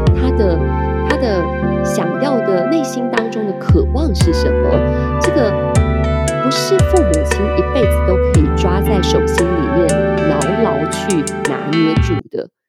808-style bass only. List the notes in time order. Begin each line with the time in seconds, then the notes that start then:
0.07 D2
3.69 D2
4.21 D2
5.24 E2
5.76 D2
6.80 D2
7.83 D2
8.35 D2
10.42 E2
11.97 A2